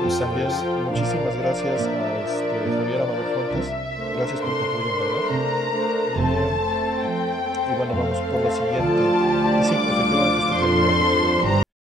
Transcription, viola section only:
0, 0, Header, 1, 2, 480
1, 0, Start_track
1, 0, Key_signature, -1, "major"
1, 0, Tempo, 873362
1, 504, Time_signature, 3, 2, 24, 8
1, 1943, Tempo, 906344
1, 2423, Tempo, 868307
1, 4823, Tempo, 892857
1, 6353, End_track
2, 0, Start_track
2, 0, Title_t, "Viola section"
2, 0, Program_c, 0, 48
2, 0, Note_on_c, 0, 53, 30
2, 0, Note_on_c, 0, 65, 33
2, 254, Note_off_c, 0, 53, 0
2, 254, Note_off_c, 0, 65, 0
2, 263, Note_on_c, 0, 53, 29
2, 264, Note_on_c, 0, 65, 32
2, 499, Note_off_c, 0, 53, 0
2, 499, Note_off_c, 0, 65, 0
2, 507, Note_on_c, 0, 62, 28
2, 508, Note_on_c, 0, 53, 30
2, 736, Note_off_c, 0, 53, 0
2, 739, Note_off_c, 0, 62, 0
2, 742, Note_on_c, 0, 53, 34
2, 746, Note_on_c, 0, 62, 34
2, 1214, Note_off_c, 0, 53, 0
2, 1215, Note_off_c, 0, 62, 0
2, 1225, Note_on_c, 0, 53, 33
2, 1227, Note_on_c, 0, 62, 33
2, 1694, Note_off_c, 0, 53, 0
2, 1695, Note_off_c, 0, 62, 0
2, 1700, Note_on_c, 0, 53, 33
2, 1701, Note_on_c, 0, 62, 35
2, 1936, Note_off_c, 0, 53, 0
2, 1936, Note_off_c, 0, 62, 0
2, 2178, Note_on_c, 0, 57, 35
2, 2179, Note_on_c, 0, 62, 34
2, 2654, Note_off_c, 0, 57, 0
2, 2655, Note_off_c, 0, 62, 0
2, 2661, Note_on_c, 0, 57, 37
2, 2662, Note_on_c, 0, 62, 37
2, 3131, Note_off_c, 0, 57, 0
2, 3131, Note_off_c, 0, 62, 0
2, 3137, Note_on_c, 0, 62, 33
2, 3139, Note_on_c, 0, 57, 37
2, 3374, Note_off_c, 0, 57, 0
2, 3375, Note_off_c, 0, 62, 0
2, 3381, Note_on_c, 0, 57, 33
2, 3381, Note_on_c, 0, 60, 36
2, 3616, Note_off_c, 0, 57, 0
2, 3618, Note_off_c, 0, 60, 0
2, 3623, Note_on_c, 0, 57, 37
2, 3624, Note_on_c, 0, 60, 37
2, 4097, Note_off_c, 0, 57, 0
2, 4098, Note_off_c, 0, 60, 0
2, 4108, Note_on_c, 0, 57, 43
2, 4108, Note_on_c, 0, 60, 41
2, 4574, Note_off_c, 0, 57, 0
2, 4576, Note_off_c, 0, 60, 0
2, 4581, Note_on_c, 0, 57, 43
2, 4582, Note_on_c, 0, 60, 40
2, 4816, Note_off_c, 0, 57, 0
2, 4817, Note_off_c, 0, 60, 0
2, 4822, Note_on_c, 0, 53, 46
2, 4824, Note_on_c, 0, 65, 42
2, 5294, Note_off_c, 0, 53, 0
2, 5295, Note_off_c, 0, 65, 0
2, 5320, Note_on_c, 0, 55, 47
2, 5322, Note_on_c, 0, 62, 45
2, 5556, Note_off_c, 0, 55, 0
2, 5557, Note_on_c, 0, 53, 51
2, 6265, Note_off_c, 0, 53, 0
2, 6267, Note_on_c, 0, 52, 46
2, 6353, Note_off_c, 0, 52, 0
2, 6353, Note_off_c, 0, 62, 0
2, 6353, End_track
0, 0, End_of_file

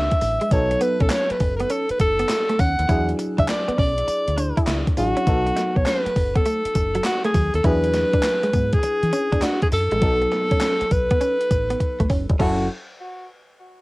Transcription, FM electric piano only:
0, 0, Header, 1, 2, 480
1, 0, Start_track
1, 0, Tempo, 594059
1, 415, Time_signature, 4, 2, 24, 8
1, 11162, End_track
2, 0, Start_track
2, 0, Title_t, "FM electric piano"
2, 0, Program_c, 0, 5
2, 0, Control_c, 0, 64, 127
2, 0, Note_on_c, 0, 54, 71
2, 0, Note_on_c, 0, 62, 65
2, 0, Note_on_c, 0, 64, 61
2, 0, Note_on_c, 0, 68, 75
2, 380, Note_off_c, 0, 54, 0
2, 383, Note_off_c, 0, 62, 0
2, 386, Note_off_c, 0, 64, 0
2, 389, Note_off_c, 0, 68, 0
2, 411, Note_on_c, 0, 54, 75
2, 418, Note_on_c, 0, 59, 63
2, 425, Note_on_c, 0, 63, 62
2, 427, Control_c, 0, 64, 0
2, 431, Note_on_c, 0, 69, 79
2, 572, Control_c, 0, 64, 127
2, 2301, Note_off_c, 0, 54, 0
2, 2304, Note_off_c, 0, 59, 0
2, 2308, Note_off_c, 0, 63, 0
2, 2311, Note_off_c, 0, 69, 0
2, 2333, Note_on_c, 0, 54, 71
2, 2340, Note_on_c, 0, 62, 65
2, 2345, Note_on_c, 0, 64, 66
2, 2348, Control_c, 0, 64, 0
2, 2352, Note_on_c, 0, 68, 80
2, 2488, Control_c, 0, 64, 127
2, 3982, Note_off_c, 0, 54, 0
2, 3985, Note_off_c, 0, 62, 0
2, 3988, Note_off_c, 0, 64, 0
2, 3992, Note_off_c, 0, 68, 0
2, 4018, Note_on_c, 0, 54, 52
2, 4021, Note_on_c, 0, 62, 46
2, 4024, Note_on_c, 0, 64, 51
2, 4028, Note_on_c, 0, 68, 55
2, 4242, Note_off_c, 0, 54, 0
2, 4251, Note_on_c, 0, 54, 75
2, 4258, Note_off_c, 0, 62, 0
2, 4259, Note_on_c, 0, 59, 64
2, 4260, Note_off_c, 0, 64, 0
2, 4262, Note_off_c, 0, 68, 0
2, 4266, Control_c, 0, 64, 0
2, 4266, Note_on_c, 0, 63, 61
2, 4272, Note_on_c, 0, 69, 78
2, 4402, Control_c, 0, 64, 127
2, 6141, Note_off_c, 0, 54, 0
2, 6145, Note_off_c, 0, 59, 0
2, 6148, Note_off_c, 0, 63, 0
2, 6151, Note_off_c, 0, 69, 0
2, 6175, Note_on_c, 0, 54, 70
2, 6182, Note_on_c, 0, 62, 68
2, 6185, Control_c, 0, 64, 0
2, 6188, Note_on_c, 0, 64, 68
2, 6194, Note_on_c, 0, 68, 83
2, 6339, Control_c, 0, 64, 127
2, 8063, Note_off_c, 0, 54, 0
2, 8066, Note_off_c, 0, 62, 0
2, 8070, Note_off_c, 0, 64, 0
2, 8073, Note_off_c, 0, 68, 0
2, 8088, Note_on_c, 0, 54, 74
2, 8096, Note_on_c, 0, 59, 65
2, 8101, Note_on_c, 0, 63, 68
2, 8104, Control_c, 0, 64, 0
2, 8108, Note_on_c, 0, 69, 75
2, 8234, Control_c, 0, 64, 127
2, 9980, Note_off_c, 0, 54, 0
2, 9983, Note_off_c, 0, 59, 0
2, 9986, Note_off_c, 0, 63, 0
2, 9989, Note_off_c, 0, 69, 0
2, 10021, Note_on_c, 0, 54, 85
2, 10021, Note_on_c, 0, 61, 81
2, 10021, Note_on_c, 0, 69, 95
2, 10022, Note_on_c, 0, 64, 78
2, 10026, Control_c, 0, 64, 0
2, 10242, Note_off_c, 0, 54, 0
2, 10242, Note_off_c, 0, 61, 0
2, 10242, Note_off_c, 0, 64, 0
2, 10242, Note_off_c, 0, 69, 0
2, 11162, End_track
0, 0, End_of_file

